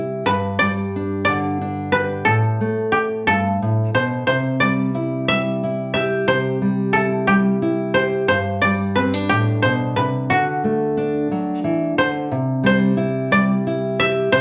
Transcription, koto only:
Already playing: G4 A4
0.26 B4
0.59 D5
1.25 D5
1.92 B4
2.25 A4
2.92 G4
3.27 A4
3.95 C5
4.27 C5
4.60 D5
5.28 E5
5.94 E5
6.28 C5
6.93 A4
7.27 G4
7.94 C5
8.28 C5
8.62 D5
8.96 B4
9.29 G4
9.62 C5
9.96 B4
10.30 F#4
11.98 C5
12.66 C5
13.32 D5
14.00 E5
14.32 C5

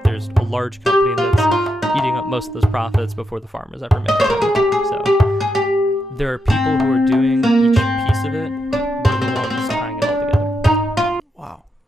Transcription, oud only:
Already playing: C4
0.86 G4
1.18 F4
1.38 D#4
1.51 F4
1.82 D#4
4.08 D#5
4.20 C5 C#5
4.24 C5
4.30 A#4
4.42 G#4
4.56 G4
4.72 G#4
5.06 G4
5.40 G#4
5.55 G4
6.50 C4
7.43 A#3
7.76 C4
8.73 D4
9.05 C4
9.12 C4
9.22 C4
9.28 C4
9.36 C4
9.44 C4
9.50 C4
9.57 C4
9.70 D#4
10.02 D4
10.64 D#4
10.97 F4

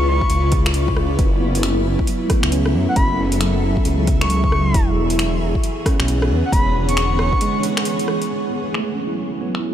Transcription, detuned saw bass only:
0.08 C#2
0.30 C#2
0.97 C#2
1.19 F#1
1.85 F#1
2.44 C#2
2.74 F#2
2.96 F#1
3.63 F#1
3.85 C#2
4.74 E1
5.42 E1
6.00 B1
6.31 E2
6.53 E1
7.19 E1

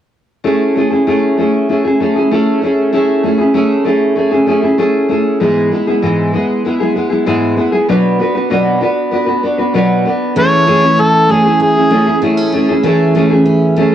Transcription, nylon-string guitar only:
0.44 A3 C#4 E4 G#4
0.76 A3 C#4 E4 G#4
0.91 C#4 E4 G#4
1.07 A3 C#4 E4 G#4
1.37 A3 C#4 E4 G#4
1.69 A3 C#4 E4 G#4
1.85 C#4 E4 G#4
2.00 A3 C#4 E4 G#4
2.16 C#4 E4 G#4
2.31 A3 C#4 E4 G#4
2.62 A3 C#4 E4 G#4
2.93 A3 C#4 E4 G#4
3.23 A3 C#4 E4 G#4
3.38 C#4 E4 G#4
3.54 A3 C#4 E4 G#4
3.85 A3 C#4 E4 G#4
4.16 A3 C#4 E4 G#4
4.31 C#4 E4 G#4
4.46 A3 C#4 E4 G#4
4.62 C#4 E4 G#4
4.78 A3 C#4 E4 G#4
5.09 A3 C#4 E4 G#4
5.40 G#2 E3 G#3 B3 E4 G#4
5.72 G#3 B3 E4 G#4
5.87 G#3 B3 E4 G#4
6.02 G#2 E3 G#3 B3 E4 G#4
6.33 G#3 B3 E4 G#4
6.65 G#3 B3 E4 G#4
6.80 G#3 B3 E4 G#4
6.95 G#3 B3 E4 G#4
7.10 G#3 B3 E4 G#4
7.26 G#2 E3 G#3 B3 E4 G#4
7.56 G#3 B3 E4 G#4
7.72 G#3 B3 E4 G#4
7.89 B2 F#3 B3 D4 F#4 B4
8.19 B3 D4 F#4 B4
8.35 B3 D4 F#4 B4
8.50 B2 F#3 B3 D4 F#4 B4
8.80 B3 D4 F#4 B4
9.11 B3 D4 F#4 B4
9.26 B3 D4 F#4 B4
9.43 B3 D4 F#4 B4
9.58 B3 D4 F#4 B4
9.74 B2 F#3 B3 D4 F#4 B4
10.05 B3 D4 F#4 B4
10.36 A3 C#4 E4 G#4
10.67 A3 C#4 E4 G#4
10.84 C#4 E4
11.29 A3 C#4 E4 G#4
11.45 C#4 E4 G#4
11.76 C#4 E4 G#4
11.91 A3 C#4 E4 G#4
12.07 C#4 E4 G#4
12.22 A3 C#4 E4 G#4
12.53 A3 C#4 E4 G#4
12.69 C#4 E4 G#4
12.84 A3 C#4 E4 G#4
13.16 A3 C#4 E4 G#4
13.30 C#4 E4 G#4
13.77 A3 C#4 E4 G#4

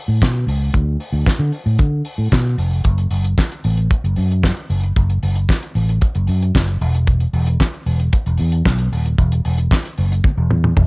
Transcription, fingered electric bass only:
0.08 A2
0.22 B2
0.47 C#2
0.74 D2
1.13 D2
1.39 D3
1.66 A2
1.79 D3
2.18 A2
2.32 B2
2.58 F1
2.84 F#1
3.11 F#1
3.65 A1
4.04 F#1
4.18 F#2
4.70 F#1
4.96 F#1
5.23 F#1
5.75 A1
6.15 F#1
6.28 F#2
6.55 F#1
6.81 E1
7.33 E1
7.86 E1
8.27 E1
8.40 E2
8.66 B1
8.92 D#1
9.18 E1
9.45 E1
9.98 F#1
10.37 E1
10.50 E2
10.76 E1

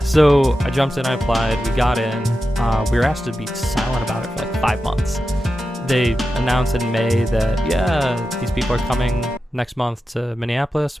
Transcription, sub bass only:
0.00 A#1
0.44 A#1
1.21 F1
1.65 F1
1.81 A#1
2.25 A#2
2.42 F1
2.86 A#1
3.63 F1
4.84 G1
5.29 G1
6.06 F1
6.50 F1
6.66 G1
7.11 G2
7.27 F1
7.71 G1
8.48 F1
8.92 F1
9.09 G1

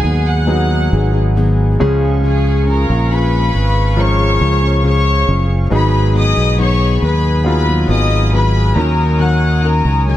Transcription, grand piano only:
Already playing: G#2 F#3 B3 D#4 G#4
0.47 F#3 B3 D#4 G#4
1.79 C#3 F3 G#3 C#4 G#4
3.96 F3 G#3 C#4 A#4
5.70 G#2 F#3 B3 D#4 G#4
7.44 F#3 B3 D#4 F4
8.76 D#3 F#3 C#4 D#4 A#4

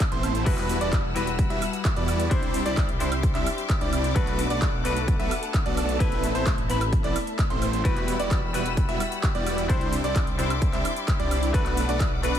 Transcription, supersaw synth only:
0.12 A3 B3 C4 E4 C5
0.46 G3 B3 E4 F#4 B4
0.81 G3 B3 E4 F#4 D5
1.16 G3 B3 E4 F#4 B4
1.50 G3 B3 E4 F#4 E5
1.96 G3 B3 E4 F#4 D5
2.31 C4 D4 E4
2.66 G3 C4 D4 E4 D5
3.00 G3 C4 D4 E4 C5
3.35 G3 C4 D4 E4 E5
3.81 G3 C4 D4 E4 D5
4.16 A3 B3 D4
4.50 A3 B3 D4 F#4 D5
4.85 A3 B3 D4 F#4 B4
5.19 A3 B3 D4 F#4 E5
5.66 A3 B3 D4 F#4 D5
6.00 A3 B3
6.35 A3 B3 C4 E4 C5
6.69 A3 B3 C4 E4 B4
7.04 A3 B3 C4 E4 D5
7.50 A3 B3 C4 E4 C5
7.85 G3
8.19 G3 B3 E4 F#4 D5
8.54 G3 B3 E4 F#4 B4
8.89 G3 B3 E4 F#4 E5
9.35 G3 B3 E4 F#4 D5
9.69 G3 C4 D4 E4 C5
10.04 G3 C4 D4 E4 D5
10.39 G3 C4 D4 E4 C5
10.73 G3 C4 D4 E4 E5
11.19 G3 C4 D4 E4 D5
11.54 B3 B4
11.89 A3 B3 D4 F#4 D5
12.23 A3 B3 D4 F#4 B4

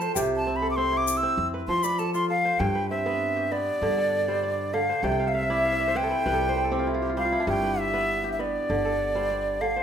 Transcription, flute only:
Already playing: A5
0.15 G5
0.36 A5
0.56 B5
0.71 D6
0.76 C6
0.97 D6
1.17 E6
1.68 C6
1.83 B5
1.99 A5
2.14 C6
2.30 F5
2.59 G5
2.90 E5
3.52 D5
4.74 F5
5.04 G5
5.28 F5
5.34 E5
5.97 G5
7.18 F5
7.49 G5
7.80 E5
8.33 E5
8.40 D5
9.61 F5

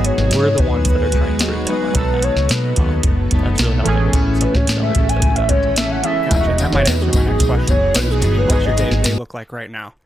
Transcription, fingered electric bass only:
0.17 G#1
0.31 G#2
0.59 D#2
1.95 B1
2.35 C#2
2.50 B2
2.77 D#2
3.04 F#1
3.32 F#1
3.58 B1
3.86 A1
4.13 A1
4.54 A2
4.67 A2
4.96 A1
6.31 E1
6.72 F#1
6.86 E2
7.14 G#1
7.40 B1
7.68 F#1
7.95 B1
8.22 G1
8.50 G#1
8.90 G#1
9.04 G#2

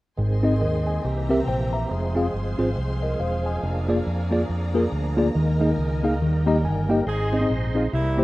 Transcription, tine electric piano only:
0.18 G#2
0.43 C4 D#4 G#4 D#5
0.61 A#4 D#5
0.87 D#5 G#5
1.05 C3
1.29 C4 G4 A#4 E5
1.48 C5 G5
1.73 E5 A#5
2.15 C4 F4 G#4 F5
2.58 C4 F4 G#4 C5
3.02 A#4 D#5
3.20 C5 F5
3.46 D#5 G#5
3.88 A#3 F4 G#4 D5
4.31 A#3 F4 G#4 D5
4.74 A#3 F4 G#4 A#4
5.17 A#3 F4 G#4 D5
5.36 D#3
5.60 A#3 D#4 G#4 D#5
6.03 A#3 D#4 G#4 F5
6.22 D#3
6.46 A#3 D#4 G4 D#5 A#5
6.65 G#5
6.89 A#3 D#4 G4 D#5 G5
7.07 G#2
7.33 C4 D#4 G#4 D#5
7.41 C4 D#4 G#4 D#5
7.75 C4 D#4 G#4 D#5
7.93 C3
8.18 A#3 E4 G4 C5

